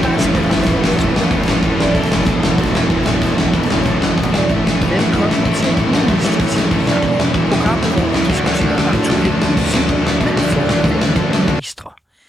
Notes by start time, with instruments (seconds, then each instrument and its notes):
Already playing: lead electric guitar F#4 F#5
0.03 picked electric bass E2, distorted electric guitar A2 E3 A3, kick, crash
0.17 picked electric bass A1, distorted electric guitar A2 E3 A3, lead electric guitar E4 E5, snare
0.33 picked electric bass A1, distorted electric guitar A2 E3 A3, kick, crash
0.48 picked electric bass A1, distorted electric guitar A2 E3 A3, lead electric guitar E4 E5, snare
0.65 picked electric bass A1, distorted electric guitar A2 E3 A3, kick, crash
0.81 picked electric bass A1, distorted electric guitar A2 E3 A3, lead electric guitar F#4 F#5, snare
0.97 picked electric bass A1, distorted electric guitar A2 E3 A3, lead electric guitar E4 E5, kick, crash
1.13 picked electric bass A1, distorted electric guitar A2 E3 A3, lead electric guitar C#4 C#5, snare
1.28 picked electric bass E2, distorted electric guitar A2 E3 A3, kick, crash
1.45 picked electric bass A1, distorted electric guitar A2 E3 A3, snare
1.61 picked electric bass A1, distorted electric guitar A2 E3 A3, kick, crash
1.77 picked electric bass A1, distorted electric guitar A2 E3 A3, lead electric guitar D4 D5, snare
1.92 picked electric bass E1, distorted electric guitar E2 B2 E3, lead electric guitar E4 E5, kick, crash
2.09 picked electric bass E1, distorted electric guitar E2 B2 E3, lead electric guitar G#4 G#5, snare
2.25 picked electric bass E1, distorted electric guitar E2 B2 E3, kick, crash
2.41 picked electric bass E1, distorted electric guitar E2 B2 E3, lead electric guitar F#4 F#5, snare
2.57 picked electric bass B1, distorted electric guitar E2 B2 E3, kick, crash
2.72 picked electric bass E1, distorted electric guitar E2 B2 E3, lead electric guitar E4 E5, snare
2.88 picked electric bass E1, distorted electric guitar E2 B2 E3, kick, crash
3.05 picked electric bass E1, distorted electric guitar E2 B2 E3, lead electric guitar E4 E5, snare
3.20 picked electric bass E1, distorted electric guitar E2 B2 E3, kick, crash
3.37 picked electric bass E1, distorted electric guitar E2 B2 E3, lead electric guitar F#4 F#5, snare
3.52 picked electric bass E1, distorted electric guitar E2 B2 E3, lead electric guitar E4 E5, kick, crash
3.67 picked electric bass E1, distorted electric guitar E2 B2 E3, lead electric guitar C#4 C#5, snare
3.85 picked electric bass B1, distorted electric guitar E2 B2 E3, kick, crash
4.00 picked electric bass E1, distorted electric guitar E2 B2 E3, snare
4.15 picked electric bass E1, distorted electric guitar E2 B2 E3, kick, crash
4.32 picked electric bass E1, distorted electric guitar E2 B2 E3, lead electric guitar D4 D5, snare
4.47 picked electric bass A1, distorted electric guitar A2 E3 A3, lead electric guitar E4 E5, kick, crash
4.63 picked electric bass A1, distorted electric guitar A2 E3 A3, lead electric guitar G#4 G#5
4.67 snare
4.79 picked electric bass A1, distorted electric guitar A2 E3 A3, kick, crash
4.96 picked electric bass A1, distorted electric guitar A2 E3 A3, lead electric guitar F#4 F#5, snare
5.12 picked electric bass E2, distorted electric guitar A2 E3 A3, kick, crash
5.27 picked electric bass A1, distorted electric guitar A2 E3 A3, lead electric guitar E4 E5
5.31 snare
5.43 picked electric bass A1, distorted electric guitar A2 E3 A3, kick, crash
5.59 picked electric bass A1, distorted electric guitar A2 E3 A3, lead electric guitar E4, snare
5.63 lead electric guitar E5
5.74 picked electric bass A1, distorted electric guitar A2 E3 A3, kick, crash
5.89 picked electric bass A1, distorted electric guitar A2 E3 A3
5.93 lead electric guitar F#4 F#5, snare
6.05 picked electric bass A1, distorted electric guitar A2 E3 A3, lead electric guitar E4 E5, kick, crash
6.22 picked electric bass A1, distorted electric guitar A2 E3 A3, lead electric guitar C#4 C#5, snare
6.37 picked electric bass E2, distorted electric guitar A2 E3 A3, kick, crash
6.53 picked electric bass A1, distorted electric guitar A2 E3 A3, snare
6.70 picked electric bass A1, distorted electric guitar A2 E3 A3, kick, crash
6.86 picked electric bass F#1, distorted electric guitar A2 E3 A3, lead electric guitar D4 D5, snare
7.02 picked electric bass E1, distorted electric guitar E2 B2 E3, kick, crash
7.17 picked electric bass E1, distorted electric guitar E2 B2 E3, lead electric guitar E4 E5, snare
7.34 picked electric bass E1, distorted electric guitar E2 B2 E3, kick, crash
7.49 picked electric bass E1, distorted electric guitar E2 B2 E3, lead electric guitar G#4 G#5, snare
7.58 lead electric guitar F#4 F#5
7.65 picked electric bass B1, distorted electric guitar E2 B2 E3, lead electric guitar E4 E5, kick, crash
7.80 picked electric bass E1, distorted electric guitar E2 B2 E3, snare
7.97 picked electric bass E1, distorted electric guitar E2 B2 E3, kick, crash
8.13 picked electric bass C#2, distorted electric guitar E2 B2 E3, snare
8.29 picked electric bass D2, distorted electric guitar D3 A3 D4, lead electric guitar F#4 F#5, kick, crash
8.44 picked electric bass D2, distorted electric guitar D3 A3 D4, snare
8.60 picked electric bass D2, distorted electric guitar D3 A3 D4, kick, crash
8.76 picked electric bass D2, distorted electric guitar D3 A3 D4, snare
8.92 picked electric bass A2, distorted electric guitar D3 A3 D4, kick, crash
9.07 picked electric bass D2, distorted electric guitar D3 A3 D4, snare
9.23 picked electric bass D2, distorted electric guitar D3 A3 D4, kick, crash
9.40 picked electric bass D2, distorted electric guitar D3 A3 D4, snare
9.56 picked electric bass D2, distorted electric guitar D3 A3 D4, kick, crash
9.72 picked electric bass D2, distorted electric guitar D3 A3 D4, snare
9.87 picked electric bass D2, distorted electric guitar D3 A3 D4, lead electric guitar B4 E5, kick, ride
10.02 distorted electric guitar D3 A3 D4, lead electric guitar B4 E5
10.07 snare
10.18 picked electric bass B2, distorted electric guitar D3 A3 D4, lead electric guitar B4 E5, kick, ride
10.36 picked electric bass D2, distorted electric guitar D3 A3 D4, lead electric guitar F#4 D5, snare
10.51 picked electric bass D2, distorted electric guitar D3 A3 D4, lead electric guitar F#4 D5, kick, ride
10.66 distorted electric guitar D3 A3 D4, lead electric guitar F#4 D5, snare
10.80 picked electric bass D2, distorted electric guitar D3 A3 D4, lead electric guitar D4 B4, kick
10.84 ride
10.97 picked electric bass D2, distorted electric guitar D3 A3 D4, lead electric guitar D4 B4
11.02 snare
11.14 picked electric bass D2, distorted electric guitar D3 A3 D4, lead electric guitar D4 B4, kick, ride
11.30 picked electric bass D2, distorted electric guitar D3 A3 D4, lead electric guitar A4, snare
11.47 picked electric bass D2, distorted electric guitar D3 A3 D4, kick, ride